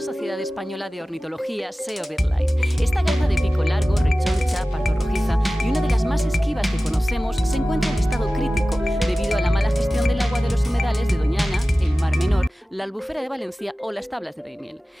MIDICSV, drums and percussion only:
0, 0, Header, 1, 2, 480
1, 0, Start_track
1, 0, Tempo, 594059
1, 1765, Time_signature, 4, 2, 24, 8
1, 10079, End_track
2, 0, Start_track
2, 0, Title_t, "Drums"
2, 1525, Note_on_c, 9, 42, 54
2, 1585, Note_off_c, 9, 42, 0
2, 1585, Note_on_c, 9, 42, 65
2, 1645, Note_off_c, 9, 42, 0
2, 1645, Note_on_c, 9, 42, 74
2, 1725, Note_off_c, 9, 42, 0
2, 1765, Note_on_c, 9, 36, 105
2, 1765, Note_on_c, 9, 42, 72
2, 1765, Note_on_c, 9, 75, 57
2, 1845, Note_off_c, 9, 42, 0
2, 1845, Note_off_c, 9, 75, 0
2, 1846, Note_off_c, 9, 36, 0
2, 2005, Note_on_c, 9, 42, 39
2, 2086, Note_off_c, 9, 42, 0
2, 2125, Note_on_c, 9, 75, 85
2, 2185, Note_on_c, 9, 42, 56
2, 2206, Note_off_c, 9, 75, 0
2, 2245, Note_off_c, 9, 42, 0
2, 2245, Note_on_c, 9, 36, 120
2, 2245, Note_on_c, 9, 42, 68
2, 2326, Note_off_c, 9, 36, 0
2, 2326, Note_off_c, 9, 42, 0
2, 2365, Note_on_c, 9, 75, 55
2, 2446, Note_off_c, 9, 75, 0
2, 2485, Note_on_c, 9, 38, 118
2, 2485, Note_on_c, 9, 42, 38
2, 2566, Note_off_c, 9, 38, 0
2, 2566, Note_off_c, 9, 42, 0
2, 2605, Note_on_c, 9, 36, 101
2, 2665, Note_off_c, 9, 36, 0
2, 2665, Note_on_c, 9, 36, 80
2, 2725, Note_off_c, 9, 36, 0
2, 2725, Note_on_c, 9, 36, 69
2, 2725, Note_on_c, 9, 42, 69
2, 2725, Note_on_c, 9, 75, 85
2, 2785, Note_off_c, 9, 36, 0
2, 2785, Note_on_c, 9, 36, 58
2, 2806, Note_off_c, 9, 42, 0
2, 2806, Note_off_c, 9, 75, 0
2, 2866, Note_off_c, 9, 36, 0
2, 2965, Note_on_c, 9, 75, 57
2, 3046, Note_off_c, 9, 75, 0
2, 3085, Note_on_c, 9, 36, 54
2, 3085, Note_on_c, 9, 42, 54
2, 3115, Note_off_c, 9, 36, 0
2, 3115, Note_on_c, 9, 36, 62
2, 3145, Note_off_c, 9, 36, 0
2, 3145, Note_on_c, 9, 36, 70
2, 3166, Note_off_c, 9, 42, 0
2, 3175, Note_off_c, 9, 36, 0
2, 3175, Note_on_c, 9, 36, 79
2, 3205, Note_off_c, 9, 36, 0
2, 3205, Note_on_c, 9, 36, 82
2, 3205, Note_on_c, 9, 42, 71
2, 3235, Note_off_c, 9, 36, 0
2, 3235, Note_on_c, 9, 36, 88
2, 3265, Note_off_c, 9, 36, 0
2, 3265, Note_on_c, 9, 36, 100
2, 3286, Note_off_c, 9, 42, 0
2, 3295, Note_off_c, 9, 36, 0
2, 3295, Note_on_c, 9, 36, 105
2, 3325, Note_on_c, 9, 75, 83
2, 3376, Note_off_c, 9, 36, 0
2, 3406, Note_off_c, 9, 75, 0
2, 3445, Note_on_c, 9, 36, 106
2, 3445, Note_on_c, 9, 38, 123
2, 3445, Note_on_c, 9, 42, 25
2, 3465, Note_off_c, 9, 42, 0
2, 3465, Note_on_c, 9, 42, 29
2, 3486, Note_off_c, 9, 42, 0
2, 3486, Note_on_c, 9, 42, 35
2, 3505, Note_off_c, 9, 42, 0
2, 3505, Note_on_c, 9, 42, 39
2, 3525, Note_off_c, 9, 42, 0
2, 3525, Note_on_c, 9, 42, 44
2, 3526, Note_off_c, 9, 36, 0
2, 3526, Note_off_c, 9, 38, 0
2, 3545, Note_off_c, 9, 42, 0
2, 3545, Note_on_c, 9, 42, 48
2, 3565, Note_off_c, 9, 42, 0
2, 3565, Note_on_c, 9, 42, 51
2, 3565, Note_on_c, 9, 75, 56
2, 3625, Note_off_c, 9, 42, 0
2, 3625, Note_on_c, 9, 42, 64
2, 3645, Note_off_c, 9, 42, 0
2, 3645, Note_on_c, 9, 42, 54
2, 3646, Note_off_c, 9, 75, 0
2, 3665, Note_off_c, 9, 42, 0
2, 3665, Note_on_c, 9, 42, 44
2, 3685, Note_off_c, 9, 42, 0
2, 3685, Note_on_c, 9, 42, 73
2, 3705, Note_off_c, 9, 42, 0
2, 3705, Note_on_c, 9, 42, 30
2, 3725, Note_off_c, 9, 42, 0
2, 3725, Note_on_c, 9, 42, 25
2, 3806, Note_off_c, 9, 42, 0
2, 3925, Note_on_c, 9, 36, 122
2, 3925, Note_on_c, 9, 42, 39
2, 3925, Note_on_c, 9, 75, 83
2, 4006, Note_off_c, 9, 36, 0
2, 4006, Note_off_c, 9, 42, 0
2, 4006, Note_off_c, 9, 75, 0
2, 4044, Note_on_c, 9, 42, 55
2, 4125, Note_off_c, 9, 42, 0
2, 4165, Note_on_c, 9, 46, 60
2, 4165, Note_on_c, 9, 75, 53
2, 4245, Note_off_c, 9, 46, 0
2, 4245, Note_off_c, 9, 75, 0
2, 4285, Note_on_c, 9, 36, 111
2, 4366, Note_off_c, 9, 36, 0
2, 4405, Note_on_c, 9, 38, 123
2, 4405, Note_on_c, 9, 42, 39
2, 4486, Note_off_c, 9, 38, 0
2, 4486, Note_off_c, 9, 42, 0
2, 4525, Note_on_c, 9, 42, 57
2, 4525, Note_on_c, 9, 75, 83
2, 4606, Note_off_c, 9, 42, 0
2, 4606, Note_off_c, 9, 75, 0
2, 4645, Note_on_c, 9, 42, 67
2, 4726, Note_off_c, 9, 42, 0
2, 4764, Note_on_c, 9, 46, 60
2, 4764, Note_on_c, 9, 75, 54
2, 4765, Note_on_c, 9, 36, 124
2, 4845, Note_off_c, 9, 46, 0
2, 4845, Note_off_c, 9, 75, 0
2, 4846, Note_off_c, 9, 36, 0
2, 5004, Note_on_c, 9, 42, 58
2, 5085, Note_off_c, 9, 42, 0
2, 5124, Note_on_c, 9, 42, 71
2, 5124, Note_on_c, 9, 75, 86
2, 5125, Note_on_c, 9, 36, 109
2, 5205, Note_off_c, 9, 42, 0
2, 5205, Note_off_c, 9, 75, 0
2, 5206, Note_off_c, 9, 36, 0
2, 5364, Note_on_c, 9, 38, 124
2, 5364, Note_on_c, 9, 42, 56
2, 5364, Note_on_c, 9, 75, 55
2, 5445, Note_off_c, 9, 38, 0
2, 5445, Note_off_c, 9, 42, 0
2, 5445, Note_off_c, 9, 75, 0
2, 5484, Note_on_c, 9, 42, 53
2, 5544, Note_off_c, 9, 42, 0
2, 5544, Note_on_c, 9, 42, 72
2, 5604, Note_off_c, 9, 42, 0
2, 5604, Note_on_c, 9, 36, 121
2, 5604, Note_on_c, 9, 42, 70
2, 5685, Note_off_c, 9, 36, 0
2, 5685, Note_off_c, 9, 42, 0
2, 5724, Note_on_c, 9, 75, 77
2, 5805, Note_off_c, 9, 75, 0
2, 5964, Note_on_c, 9, 36, 114
2, 5964, Note_on_c, 9, 42, 57
2, 5964, Note_on_c, 9, 75, 53
2, 6044, Note_off_c, 9, 42, 0
2, 6044, Note_off_c, 9, 75, 0
2, 6045, Note_off_c, 9, 36, 0
2, 6084, Note_on_c, 9, 42, 66
2, 6165, Note_off_c, 9, 42, 0
2, 6323, Note_on_c, 9, 38, 121
2, 6323, Note_on_c, 9, 42, 37
2, 6404, Note_off_c, 9, 38, 0
2, 6404, Note_off_c, 9, 42, 0
2, 6444, Note_on_c, 9, 36, 122
2, 6444, Note_on_c, 9, 42, 55
2, 6525, Note_off_c, 9, 36, 0
2, 6525, Note_off_c, 9, 42, 0
2, 6564, Note_on_c, 9, 42, 70
2, 6564, Note_on_c, 9, 75, 52
2, 6645, Note_off_c, 9, 42, 0
2, 6645, Note_off_c, 9, 75, 0
2, 6924, Note_on_c, 9, 36, 113
2, 6924, Note_on_c, 9, 42, 55
2, 6924, Note_on_c, 9, 75, 79
2, 7005, Note_off_c, 9, 36, 0
2, 7005, Note_off_c, 9, 42, 0
2, 7005, Note_off_c, 9, 75, 0
2, 7044, Note_on_c, 9, 42, 68
2, 7125, Note_off_c, 9, 42, 0
2, 7164, Note_on_c, 9, 75, 52
2, 7245, Note_off_c, 9, 75, 0
2, 7284, Note_on_c, 9, 36, 125
2, 7284, Note_on_c, 9, 38, 125
2, 7284, Note_on_c, 9, 42, 55
2, 7365, Note_off_c, 9, 36, 0
2, 7365, Note_off_c, 9, 38, 0
2, 7365, Note_off_c, 9, 42, 0
2, 7404, Note_on_c, 9, 42, 51
2, 7464, Note_off_c, 9, 42, 0
2, 7464, Note_on_c, 9, 42, 67
2, 7524, Note_off_c, 9, 42, 0
2, 7524, Note_on_c, 9, 42, 67
2, 7524, Note_on_c, 9, 75, 75
2, 7584, Note_off_c, 9, 75, 0
2, 7584, Note_on_c, 9, 75, 61
2, 7605, Note_off_c, 9, 42, 0
2, 7644, Note_off_c, 9, 75, 0
2, 7644, Note_on_c, 9, 36, 106
2, 7644, Note_on_c, 9, 75, 50
2, 7674, Note_off_c, 9, 36, 0
2, 7674, Note_on_c, 9, 36, 88
2, 7704, Note_off_c, 9, 36, 0
2, 7704, Note_off_c, 9, 75, 0
2, 7704, Note_on_c, 9, 36, 70
2, 7704, Note_on_c, 9, 75, 39
2, 7734, Note_off_c, 9, 36, 0
2, 7734, Note_on_c, 9, 36, 57
2, 7764, Note_off_c, 9, 75, 0
2, 7764, Note_on_c, 9, 42, 17
2, 7764, Note_on_c, 9, 75, 52
2, 7765, Note_off_c, 9, 36, 0
2, 7765, Note_on_c, 9, 36, 48
2, 7795, Note_off_c, 9, 36, 0
2, 7795, Note_on_c, 9, 36, 38
2, 7825, Note_off_c, 9, 36, 0
2, 7825, Note_on_c, 9, 36, 30
2, 7844, Note_off_c, 9, 42, 0
2, 7844, Note_on_c, 9, 42, 22
2, 7845, Note_off_c, 9, 75, 0
2, 7855, Note_off_c, 9, 36, 0
2, 7855, Note_on_c, 9, 36, 25
2, 7884, Note_off_c, 9, 42, 0
2, 7884, Note_on_c, 9, 42, 54
2, 7924, Note_off_c, 9, 42, 0
2, 7924, Note_on_c, 9, 42, 29
2, 7936, Note_off_c, 9, 36, 0
2, 8004, Note_on_c, 9, 46, 27
2, 8005, Note_off_c, 9, 42, 0
2, 8034, Note_off_c, 9, 46, 0
2, 8034, Note_on_c, 9, 46, 34
2, 8064, Note_off_c, 9, 46, 0
2, 8064, Note_on_c, 9, 46, 41
2, 8094, Note_off_c, 9, 46, 0
2, 8094, Note_on_c, 9, 46, 49
2, 8124, Note_on_c, 9, 75, 76
2, 8125, Note_on_c, 9, 36, 125
2, 8175, Note_off_c, 9, 46, 0
2, 8205, Note_off_c, 9, 75, 0
2, 8206, Note_off_c, 9, 36, 0
2, 8245, Note_on_c, 9, 38, 121
2, 8245, Note_on_c, 9, 42, 36
2, 8325, Note_off_c, 9, 38, 0
2, 8325, Note_off_c, 9, 42, 0
2, 8365, Note_on_c, 9, 42, 53
2, 8365, Note_on_c, 9, 75, 50
2, 8445, Note_off_c, 9, 42, 0
2, 8445, Note_off_c, 9, 75, 0
2, 8484, Note_on_c, 9, 42, 65
2, 8485, Note_on_c, 9, 36, 112
2, 8565, Note_off_c, 9, 42, 0
2, 8566, Note_off_c, 9, 36, 0
2, 8604, Note_on_c, 9, 46, 60
2, 8685, Note_off_c, 9, 46, 0
2, 8725, Note_on_c, 9, 75, 78
2, 8805, Note_off_c, 9, 75, 0
2, 8844, Note_on_c, 9, 42, 54
2, 8925, Note_off_c, 9, 42, 0
2, 8964, Note_on_c, 9, 42, 69
2, 8964, Note_on_c, 9, 75, 52
2, 8965, Note_on_c, 9, 36, 119
2, 9045, Note_off_c, 9, 42, 0
2, 9045, Note_off_c, 9, 75, 0
2, 9046, Note_off_c, 9, 36, 0
2, 9204, Note_on_c, 9, 38, 127
2, 9204, Note_on_c, 9, 42, 52
2, 9285, Note_off_c, 9, 38, 0
2, 9285, Note_off_c, 9, 42, 0
2, 9325, Note_on_c, 9, 36, 106
2, 9325, Note_on_c, 9, 42, 47
2, 9325, Note_on_c, 9, 75, 79
2, 9365, Note_off_c, 9, 42, 0
2, 9365, Note_on_c, 9, 42, 38
2, 9385, Note_off_c, 9, 42, 0
2, 9385, Note_on_c, 9, 42, 67
2, 9405, Note_off_c, 9, 42, 0
2, 9405, Note_on_c, 9, 42, 31
2, 9406, Note_off_c, 9, 36, 0
2, 9406, Note_off_c, 9, 75, 0
2, 9445, Note_off_c, 9, 42, 0
2, 9445, Note_on_c, 9, 36, 103
2, 9445, Note_on_c, 9, 42, 67
2, 9445, Note_on_c, 9, 75, 52
2, 9485, Note_off_c, 9, 42, 0
2, 9485, Note_on_c, 9, 42, 21
2, 9525, Note_off_c, 9, 42, 0
2, 9525, Note_on_c, 9, 42, 18
2, 9526, Note_off_c, 9, 36, 0
2, 9526, Note_off_c, 9, 75, 0
2, 9606, Note_off_c, 9, 42, 0
2, 9685, Note_on_c, 9, 42, 36
2, 9766, Note_off_c, 9, 42, 0
2, 9805, Note_on_c, 9, 42, 52
2, 9805, Note_on_c, 9, 75, 79
2, 9865, Note_off_c, 9, 42, 0
2, 9865, Note_on_c, 9, 42, 66
2, 9885, Note_off_c, 9, 75, 0
2, 9925, Note_on_c, 9, 36, 121
2, 9946, Note_off_c, 9, 42, 0
2, 10006, Note_off_c, 9, 36, 0
2, 10045, Note_on_c, 9, 75, 51
2, 10079, Note_off_c, 9, 75, 0
2, 10079, End_track
0, 0, End_of_file